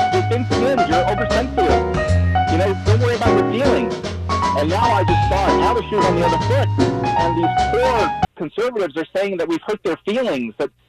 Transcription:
0.00 0.79 F#5 medium
0.11 0.49 G#1 medium
0.11 brush sweep soft
0.11 kick soft
0.11 snare soft
0.50 0.89 D#2 medium
0.50 0.73 D#3 medium
0.50 0.74 G#3 soft
0.50 0.74 C#4 soft
0.50 0.74 F#4 medium
0.50 kick soft
0.50 snare medium
0.50 hi-hat pedal soft
0.77 0.82 F5 medium
0.77 snare soft
0.90 1.28 B1 medium
0.90 1.15 F#5 medium
0.90 brush sweep soft
0.90 kick soft
0.90 snare soft
1.18 1.29 D#5 medium
1.29 1.67 C#2 medium
1.29 1.36 D#5 medium
1.29 kick soft
1.29 snare medium
1.29 hi-hat pedal soft
1.58 1.69 F#5 medium
1.68 2.06 D#2 medium
1.68 1.91 F#3 medium
1.68 1.91 B3 medium
1.68 1.92 F4 medium
1.68 1.92 A#4 medium
1.68 1.96 F5 medium
1.68 brush sweep soft
1.68 kick soft
1.68 snare soft
1.94 2.32 D#5 medium
1.94 kick medium
1.94 ride medium
2.07 2.45 F2 medium
2.07 hi-hat pedal medium
2.35 3.09 F#5 medium
2.47 2.85 F#2 medium
2.47 brush sweep medium
2.47 kick soft
2.47 snare soft
2.85 3.10 G#2 medium
2.85 kick soft
2.85 snare medium
2.85 hi-hat pedal soft
2.99 snare soft
3.12 muted upright bass stroke soft
3.12 snare soft
3.25 3.63 A#2 medium
3.25 3.48 D#3 medium
3.25 3.48 G#3 medium
3.25 3.49 C#4 medium
3.25 3.49 F#4 medium
3.25 brush sweep soft
3.25 kick soft
3.25 snare soft
3.64 4.02 D#2 medium
3.64 3.87 F#3 medium
3.64 3.88 B3 medium
3.64 3.88 F4 medium
3.64 3.88 A#4 medium
3.64 kick soft
3.64 snare medium
3.64 hi-hat pedal soft
3.90 snare soft
4.03 4.42 F2 medium
4.03 brush sweep soft
4.03 kick soft
4.03 snare soft
4.29 4.42 C#6 medium
4.29 snare medium
4.42 4.81 F#2 medium
4.42 4.83 B5 medium
4.42 kick soft
4.42 snare medium
4.42 hi-hat pedal medium
4.68 snare soft
4.82 5.21 G#2 medium
4.82 5.09 A#5 medium
4.82 brush sweep soft
4.82 kick soft
4.82 snare soft
5.08 5.49 G#5 medium
5.08 kick medium
5.08 ride medium
5.21 5.60 C#2 medium
5.21 hi-hat pedal medium
5.35 snare soft
5.47 5.59 D#3 medium
5.47 5.59 G#3 medium
5.47 5.60 C#4 medium
5.47 5.60 F#4 medium
5.47 5.53 B5 medium
5.47 snare soft
5.60 5.99 D#2 medium
5.60 5.97 B5 medium
5.60 brush sweep medium
5.60 kick soft
5.60 snare soft
5.98 6.39 B1 medium
5.98 6.23 F3 medium
5.98 6.23 A#3 medium
5.98 6.23 D#4 medium
5.98 6.23 G#4 medium
5.98 6.04 B5 medium
5.98 kick soft
5.98 snare medium
5.98 hi-hat pedal medium
6.24 7.00 A#5 medium
6.24 snare soft
6.40 6.78 G#1 medium
6.40 brush sweep soft
6.40 kick soft
6.40 snare soft
6.78 7.17 A#1 medium
6.78 7.02 C#3 medium
6.78 7.02 F#3 soft
6.78 7.02 B3 soft
6.78 7.02 F4 medium
6.78 kick soft
6.78 snare medium
6.78 hi-hat pedal medium
7.04 7.18 G#5 medium
7.04 snare soft
7.16 7.56 B1 medium
7.16 7.44 A#5 medium
7.16 brush sweep soft
7.16 kick soft
7.16 snare soft
7.43 7.55 F#5 medium
7.57 7.96 C#2 medium
7.57 7.84 F#5 medium
7.57 kick soft
7.57 snare medium
7.57 hi-hat pedal soft
7.83 7.97 A#5 medium
7.83 snare soft
7.96 8.25 D#2 medium
7.96 8.23 G#5 medium
7.96 brush sweep soft
7.96 kick soft
7.96 snare soft

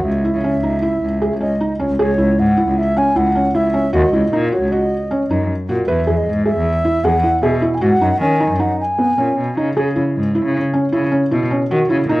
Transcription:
0.04 0.20 C#2 medium
0.04 1.41 E5 medium
0.25 0.35 E4 medium
0.34 0.42 C#3 medium
0.44 0.55 C#4 medium
0.55 0.92 C#2 medium
0.63 0.74 D#4 medium
0.82 1.04 E4 medium
1.02 1.17 C#2 medium
1.22 1.32 G#4 medium
1.31 1.47 C#2 medium
1.40 1.51 C#4 soft
1.40 1.77 D#5 medium
1.60 1.71 D#4 medium
1.79 1.88 C#2 medium
1.79 1.90 C#4 medium
1.90 1.97 C#2 medium
1.99 2.07 C#2 medium
1.99 2.10 G#4 medium
1.99 2.41 C#5 medium
2.18 2.27 C#2 medium
2.18 2.40 E4 medium
2.39 2.61 G#2 medium
2.39 2.71 F#5 medium
2.57 2.79 E4 medium
2.67 2.83 C#2 medium
2.67 2.80 F#5 medium
2.78 2.99 E5 medium
2.96 3.07 C#4 medium
2.96 3.19 G#5 medium
3.16 3.31 C#2 medium
3.16 3.27 E4 medium
3.16 3.57 F#5 medium
3.35 3.46 C#4 medium
3.55 3.70 C#2 medium
3.55 3.66 E4 medium
3.55 3.94 E5 medium
3.74 3.85 C#4 medium
3.93 4.09 D#2 medium
3.93 4.04 F#4 medium
3.93 4.49 D#5 medium
4.13 4.28 C#2 medium
4.13 4.24 E4 medium
4.33 4.56 A#2 medium
4.33 4.44 D#4 medium
4.52 4.63 F#4 medium
4.52 4.73 C#5 medium
4.61 4.77 C#2 medium
4.72 4.93 F#4 medium
4.72 5.42 D#5 medium
5.11 5.21 C#4 medium
5.30 5.45 F#2 medium
5.30 5.52 D#4 medium
5.69 5.84 A#2 medium
5.69 5.79 F#4 medium
5.88 5.96 E2 medium
5.88 5.99 B4 medium
5.88 6.19 E5 medium
6.07 6.15 E2 medium
6.07 6.29 G#4 medium
6.17 6.45 D#5 medium
6.27 6.50 G#2 medium
6.46 6.67 G#4 medium
6.46 7.06 E5 medium
6.57 6.72 E2 medium
6.85 6.96 E4 medium
7.04 7.19 E2 medium
7.04 7.15 G#4 medium
7.04 7.44 F#5 medium
7.24 7.34 E4 medium
7.42 7.58 B2 medium
7.42 7.54 G#4 medium
7.42 7.76 E5 medium
7.62 7.73 E4 medium
7.75 7.84 G#5 medium
7.81 7.97 G#2 medium
7.81 7.92 F#4 medium
7.81 8.20 F#5 medium
8.01 8.16 F#2 medium
8.01 8.12 D#4 medium
8.21 8.44 D#3 medium
8.21 8.32 C#4 medium
8.21 8.62 G#5 medium
8.40 8.51 D#4 medium
8.51 8.65 F#2 medium
8.60 8.81 D#4 medium
8.60 8.79 F#5 medium
8.81 9.53 G#5 medium
8.99 9.09 B3 medium
9.18 9.35 A#2 medium
9.18 9.40 C#4 medium
9.38 9.55 B2 medium
9.57 9.75 C#3 medium
9.57 9.68 D#4 medium
9.76 9.84 C#3 medium
9.76 9.87 G#4 medium
9.96 10.04 C#3 medium
9.96 10.17 E4 medium
10.16 10.38 G#2 medium
10.35 10.56 E4 medium
10.45 10.60 C#3 medium
10.73 10.84 C#4 medium
10.92 11.08 C#3 medium
10.92 11.03 E4 medium
11.12 11.22 C#4 medium
11.31 11.47 B2 medium
11.31 11.42 E4 medium
11.51 11.62 C#4 medium
11.71 11.86 D#3 medium
11.71 11.82 F#4 medium
11.90 12.05 C#3 medium
11.90 12.00 E4 medium
12.09 12.20 A#2 medium
12.09 12.20 D#4 medium

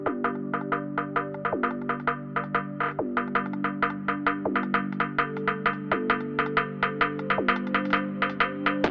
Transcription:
0.00 8.90 G3 medium
0.00 8.90 D4 medium
0.00 3.96 G4 medium
0.00 4.79 D5 medium
0.06 1.51 G1 medium
0.06 struck metal soft
0.24 closed hi-hat medium
0.24 struck metal medium
0.35 closed hi-hat soft
0.54 open hi-hat medium
0.54 struck metal soft
0.61 closed hi-hat medium
0.72 struck metal medium
0.98 closed hi-hat medium
0.98 struck metal soft
1.16 struck metal medium
1.34 closed hi-hat medium
1.45 struck metal soft
1.52 2.97 G1 medium
1.63 struck metal medium
1.71 closed hi-hat medium
1.82 closed hi-hat soft
1.89 struck metal soft
2.00 open hi-hat medium
2.07 closed hi-hat medium
2.07 struck metal medium
2.36 struck metal soft
2.44 open hi-hat medium
2.55 struck metal medium
2.80 struck metal soft
2.83 struck metal soft
2.86 struck metal soft
2.88 open hi-hat soft
2.88 struck metal soft
2.99 4.44 G1 medium
3.17 closed hi-hat medium
3.17 struck metal soft
3.28 closed hi-hat soft
3.35 struck metal medium
3.46 open hi-hat medium
3.53 closed hi-hat medium
3.64 struck metal soft
3.82 8.84 A4 medium
3.82 struck metal medium
3.90 closed hi-hat medium
4.08 struck metal soft
4.26 closed hi-hat medium
4.26 struck metal medium
4.45 5.90 G1 medium
4.56 struck metal soft
4.63 closed hi-hat medium
4.69 8.90 C5 medium
4.74 closed hi-hat soft
4.74 struck metal medium
4.92 open hi-hat medium
5.00 closed hi-hat medium
5.00 struck metal soft
5.18 struck metal medium
5.37 open hi-hat medium
5.48 struck metal soft
5.66 struck metal medium
5.73 open hi-hat soft
5.91 7.36 G1 medium
5.91 struck metal soft
6.10 closed hi-hat medium
6.10 struck metal medium
6.21 closed hi-hat soft
6.39 open hi-hat medium
6.39 struck metal soft
6.46 closed hi-hat medium
6.57 struck metal medium
6.83 closed hi-hat medium
6.83 struck metal medium
7.01 struck metal medium
7.19 closed hi-hat medium
7.30 struck metal soft
7.38 8.83 G1 medium
7.48 struck metal medium
7.56 closed hi-hat medium
7.67 closed hi-hat soft
7.74 struck metal medium
7.85 open hi-hat medium
7.90 closed hi-hat medium
7.90 open hi-hat soft
7.90 struck metal medium
8.22 struck metal medium
8.30 open hi-hat medium
8.40 struck metal medium
8.66 open hi-hat soft
8.66 struck metal medium
8.84 8.90 G1 loud
8.84 kick loud
8.84 struck metal medium

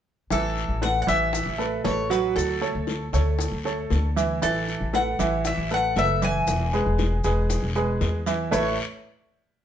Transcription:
0.30 0.67 A1 medium
0.30 0.73 E3 medium
0.30 0.73 E4 medium
0.30 0.82 A4 medium
0.30 0.73 E5 medium
0.30 high bongo medium
0.30 long guiro medium
0.30 maracas medium
0.57 high bongo soft
0.57 maracas soft
0.68 1.06 A1 medium
0.81 1.03 A3 medium
0.81 1.03 A4 medium
0.81 1.03 B4 medium
0.81 1.01 F#5 medium
0.81 high bongo medium
0.81 short guiro medium
0.81 maracas soft
1.02 1.08 F#5 medium
1.07 1.44 A1 medium
1.07 1.50 E3 medium
1.07 1.50 E4 medium
1.07 1.50 E5 medium
1.07 1.84 E5 medium
1.07 high bongo soft
1.07 short guiro medium
1.07 maracas medium
1.33 high bongo medium
1.33 long guiro medium
1.33 maracas medium
1.46 1.83 A1 medium
1.58 1.80 A3 medium
1.58 1.80 A4 medium
1.58 1.80 B4 medium
1.58 high bongo soft
1.58 maracas soft
1.84 2.34 A1 medium
1.84 2.06 A3 medium
1.84 2.06 A4 medium
1.84 2.06 B4 medium
1.84 2.09 C#5 medium
1.84 high bongo soft
1.84 low bongo medium
1.84 short guiro medium
1.84 maracas soft
2.10 2.53 F#3 medium
2.10 2.53 F#4 medium
2.10 2.36 B4 medium
2.10 2.53 F#5 medium
2.10 short guiro medium
2.10 maracas medium
2.36 2.73 D2 medium
2.36 3.10 A4 medium
2.36 high bongo medium
2.36 long guiro medium
2.36 maracas medium
2.61 3.04 A3 medium
2.61 3.04 A4 medium
2.61 3.04 C#5 medium
2.61 high bongo soft
2.61 maracas soft
2.75 3.12 D2 medium
2.87 high bongo medium
2.87 short guiro medium
2.87 maracas soft
3.13 3.50 D2 medium
3.13 3.56 A3 medium
3.13 3.56 A4 medium
3.13 3.56 C#5 medium
3.13 high bongo soft
3.13 short guiro medium
3.13 maracas medium
3.39 high bongo medium
3.39 long guiro medium
3.39 maracas medium
3.52 3.89 D2 medium
3.65 4.07 A3 medium
3.65 4.07 A4 medium
3.65 4.08 C#5 medium
3.65 high bongo soft
3.65 maracas soft
3.90 4.40 D2 medium
3.90 high bongo soft
3.90 low bongo medium
3.90 short guiro medium
3.90 maracas soft
4.16 4.38 E3 medium
4.16 4.38 E4 medium
4.16 4.38 E5 medium
4.16 short guiro medium
4.16 maracas medium
4.42 4.79 A1 medium
4.42 4.84 E3 medium
4.42 4.84 E4 medium
4.42 4.96 A4 medium
4.42 4.85 E5 medium
4.42 high bongo medium
4.42 long guiro medium
4.42 maracas medium
4.68 high bongo soft
4.68 maracas soft
4.81 5.17 A1 medium
4.93 5.14 A3 medium
4.93 5.15 A4 medium
4.93 5.15 B4 medium
4.93 5.46 F#5 medium
4.93 high bongo medium
4.93 short guiro medium
4.93 maracas soft
5.19 5.56 A1 medium
5.19 5.61 E3 medium
5.19 5.61 E4 medium
5.19 5.62 E5 medium
5.19 high bongo soft
5.19 short guiro medium
5.19 maracas medium
5.45 5.72 E5 medium
5.45 high bongo medium
5.45 long guiro medium
5.45 maracas medium
5.57 5.94 A1 medium
5.70 5.92 A3 medium
5.70 5.92 A4 medium
5.70 5.92 B4 medium
5.70 5.96 F#5 medium
5.70 high bongo soft
5.70 maracas soft
5.96 6.45 F#1 medium
5.96 6.17 A3 medium
5.96 6.18 A4 medium
5.96 6.18 B4 medium
5.96 6.24 E5 medium
5.96 high bongo soft
5.96 low bongo medium
5.96 short guiro medium
5.96 maracas soft
6.22 6.64 E3 medium
6.22 6.64 E4 medium
6.22 6.64 E5 medium
6.22 7.99 G#5 medium
6.22 short guiro medium
6.22 maracas medium
6.47 6.84 E1 medium
6.47 high bongo medium
6.47 long guiro medium
6.47 maracas medium
6.73 7.15 G#3 medium
6.73 7.15 G#4 medium
6.73 7.16 B4 medium
6.73 high bongo soft
6.73 maracas soft
6.86 7.23 E1 medium
6.98 high bongo medium
6.98 short guiro medium
6.98 maracas soft
7.24 7.61 E1 medium
7.24 7.66 G#3 medium
7.24 7.67 G#4 medium
7.24 7.66 B4 medium
7.24 high bongo soft
7.24 short guiro medium
7.24 maracas medium
7.50 high bongo medium
7.50 long guiro medium
7.50 maracas medium
7.62 7.99 E1 medium
7.75 8.18 G#3 medium
7.75 8.18 G#4 medium
7.75 8.18 B4 medium
7.75 high bongo soft
7.75 maracas soft
8.01 8.50 E2 medium
8.01 high bongo soft
8.01 low bongo medium
8.01 short guiro medium
8.01 maracas soft
8.26 8.48 E3 medium
8.26 8.48 E4 medium
8.26 8.48 E5 medium
8.26 short guiro medium
8.26 maracas medium
8.51 8.76 A1 medium
8.51 8.76 A3 medium
8.51 8.76 E4 medium
8.51 8.76 A4 medium
8.51 8.76 B4 medium
8.51 8.76 C#5 medium
8.51 8.77 C#5 medium
8.51 8.76 E5 loud
8.51 low bongo medium
8.51 long guiro medium
8.51 maracas medium

